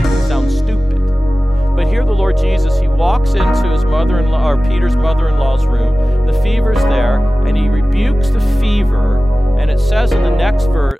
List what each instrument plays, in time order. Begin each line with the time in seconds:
0.04 sub bass F#1, supersaw synth F#3 C#4 D#4 A#4 D#5, crash
3.40 sub bass F#1, supersaw synth F#3 B3 D#4 A#4 D#5
6.76 sub bass F#1, supersaw synth G#3 C#4 F#4 B4 D#5
10.11 sub bass F#1, supersaw synth F#3 C#4 F4 A#4 D#5